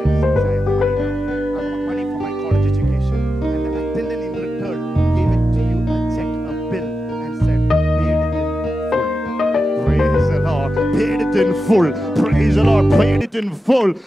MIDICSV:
0, 0, Header, 1, 4, 480
1, 0, Start_track
1, 0, Tempo, 613497
1, 276, Time_signature, 4, 2, 24, 8
1, 10339, End_track
2, 0, Start_track
2, 0, Title_t, "Upright piano"
2, 0, Program_c, 0, 0
2, 0, Note_on_c, 0, 74, 89
2, 177, Note_off_c, 0, 74, 0
2, 177, Note_on_c, 0, 72, 69
2, 279, Note_on_c, 0, 71, 73
2, 290, Note_off_c, 0, 72, 0
2, 520, Note_on_c, 0, 67, 62
2, 525, Note_off_c, 0, 71, 0
2, 635, Note_on_c, 0, 71, 86
2, 641, Note_off_c, 0, 67, 0
2, 1564, Note_off_c, 0, 71, 0
2, 6027, Note_on_c, 0, 75, 91
2, 6980, Note_on_c, 0, 72, 92
2, 7022, Note_off_c, 0, 75, 0
2, 7350, Note_on_c, 0, 75, 80
2, 7360, Note_off_c, 0, 72, 0
2, 7465, Note_off_c, 0, 75, 0
2, 7468, Note_on_c, 0, 74, 89
2, 7819, Note_on_c, 0, 72, 82
2, 7844, Note_off_c, 0, 74, 0
2, 7936, Note_on_c, 0, 71, 75
2, 7952, Note_off_c, 0, 72, 0
2, 8396, Note_off_c, 0, 71, 0
2, 8423, Note_on_c, 0, 71, 78
2, 8893, Note_off_c, 0, 71, 0
2, 8905, Note_on_c, 0, 71, 68
2, 9600, Note_off_c, 0, 71, 0
2, 10110, Note_on_c, 0, 74, 82
2, 10165, Note_off_c, 0, 74, 0
2, 10339, End_track
3, 0, Start_track
3, 0, Title_t, "Steel-string acoustic guitar"
3, 0, Program_c, 1, 25
3, 0, Note_on_c, 1, 58, 51
3, 0, Note_on_c, 1, 67, 53
3, 44, Note_on_c, 1, 63, 57
3, 283, Note_on_c, 1, 43, 75
3, 326, Note_off_c, 1, 58, 0
3, 328, Note_off_c, 1, 63, 0
3, 520, Note_on_c, 1, 59, 49
3, 756, Note_on_c, 1, 62, 58
3, 993, Note_off_c, 1, 59, 0
3, 1003, Note_on_c, 1, 59, 53
3, 1231, Note_off_c, 1, 62, 0
3, 1241, Note_on_c, 1, 62, 52
3, 1472, Note_off_c, 1, 59, 0
3, 1481, Note_on_c, 1, 59, 48
3, 1721, Note_off_c, 1, 67, 0
3, 1724, Note_on_c, 1, 67, 56
3, 1954, Note_off_c, 1, 62, 0
3, 1964, Note_on_c, 1, 62, 51
3, 2200, Note_off_c, 1, 43, 0
3, 2201, Note_on_c, 1, 48, 72
3, 2247, Note_off_c, 1, 59, 0
3, 2248, Note_off_c, 1, 62, 0
3, 2438, Note_on_c, 1, 58, 50
3, 2673, Note_on_c, 1, 63, 55
3, 2912, Note_off_c, 1, 58, 0
3, 2915, Note_on_c, 1, 58, 56
3, 3151, Note_off_c, 1, 63, 0
3, 3154, Note_on_c, 1, 63, 54
3, 3390, Note_off_c, 1, 58, 0
3, 3393, Note_on_c, 1, 58, 54
3, 3631, Note_off_c, 1, 67, 0
3, 3634, Note_on_c, 1, 67, 55
3, 3871, Note_off_c, 1, 63, 0
3, 3874, Note_on_c, 1, 63, 51
3, 4112, Note_on_c, 1, 46, 67
3, 4119, Note_off_c, 1, 48, 0
3, 4163, Note_off_c, 1, 67, 0
3, 4346, Note_off_c, 1, 58, 0
3, 4349, Note_on_c, 1, 58, 51
3, 4590, Note_off_c, 1, 63, 0
3, 4593, Note_on_c, 1, 63, 59
3, 4828, Note_off_c, 1, 58, 0
3, 4831, Note_on_c, 1, 58, 49
3, 5066, Note_off_c, 1, 63, 0
3, 5069, Note_on_c, 1, 63, 56
3, 5309, Note_off_c, 1, 58, 0
3, 5312, Note_on_c, 1, 58, 52
3, 5548, Note_on_c, 1, 70, 57
3, 5786, Note_off_c, 1, 63, 0
3, 5789, Note_on_c, 1, 63, 56
3, 6035, Note_off_c, 1, 46, 0
3, 6270, Note_off_c, 1, 58, 0
3, 6273, Note_on_c, 1, 58, 55
3, 6509, Note_off_c, 1, 63, 0
3, 6513, Note_on_c, 1, 63, 55
3, 6749, Note_off_c, 1, 58, 0
3, 6759, Note_on_c, 1, 58, 55
3, 6991, Note_off_c, 1, 63, 0
3, 7001, Note_on_c, 1, 63, 54
3, 7232, Note_off_c, 1, 58, 0
3, 7241, Note_on_c, 1, 58, 51
3, 7474, Note_off_c, 1, 70, 0
3, 7477, Note_on_c, 1, 67, 54
3, 7707, Note_off_c, 1, 63, 0
3, 7716, Note_on_c, 1, 63, 48
3, 7950, Note_on_c, 1, 43, 69
3, 8005, Note_off_c, 1, 63, 0
3, 8008, Note_off_c, 1, 58, 0
3, 8202, Note_on_c, 1, 59, 52
3, 8441, Note_on_c, 1, 62, 61
3, 8679, Note_off_c, 1, 59, 0
3, 8682, Note_on_c, 1, 59, 47
3, 8918, Note_off_c, 1, 62, 0
3, 8921, Note_on_c, 1, 62, 52
3, 9160, Note_off_c, 1, 59, 0
3, 9163, Note_on_c, 1, 59, 52
3, 9396, Note_off_c, 1, 67, 0
3, 9400, Note_on_c, 1, 67, 54
3, 9639, Note_off_c, 1, 62, 0
3, 9642, Note_on_c, 1, 62, 53
3, 9865, Note_off_c, 1, 43, 0
3, 9875, Note_on_c, 1, 43, 83
3, 9878, Note_off_c, 1, 67, 0
3, 9881, Note_on_c, 1, 67, 71
3, 10109, Note_off_c, 1, 59, 0
3, 10112, Note_on_c, 1, 59, 61
3, 10339, Note_off_c, 1, 43, 0
3, 10339, Note_off_c, 1, 59, 0
3, 10339, Note_off_c, 1, 62, 0
3, 10339, Note_off_c, 1, 67, 0
3, 10339, End_track
4, 0, Start_track
4, 0, Title_t, "Fingered electric bass"
4, 0, Program_c, 2, 33
4, 40, Note_on_c, 2, 38, 74
4, 259, Note_off_c, 2, 38, 0
4, 280, Note_on_c, 2, 31, 99
4, 1927, Note_off_c, 2, 31, 0
4, 1963, Note_on_c, 2, 31, 71
4, 2181, Note_off_c, 2, 31, 0
4, 2207, Note_on_c, 2, 36, 86
4, 3851, Note_off_c, 2, 36, 0
4, 3880, Note_on_c, 2, 29, 81
4, 4099, Note_off_c, 2, 29, 0
4, 4118, Note_on_c, 2, 34, 90
4, 5767, Note_off_c, 2, 34, 0
4, 5799, Note_on_c, 2, 34, 80
4, 6019, Note_off_c, 2, 34, 0
4, 6041, Note_on_c, 2, 39, 83
4, 7688, Note_off_c, 2, 39, 0
4, 7720, Note_on_c, 2, 38, 80
4, 7959, Note_on_c, 2, 31, 82
4, 7971, Note_off_c, 2, 38, 0
4, 9607, Note_off_c, 2, 31, 0
4, 9637, Note_on_c, 2, 38, 71
4, 9858, Note_off_c, 2, 38, 0
4, 9881, Note_on_c, 2, 31, 121
4, 10339, Note_off_c, 2, 31, 0
4, 10339, End_track
0, 0, End_of_file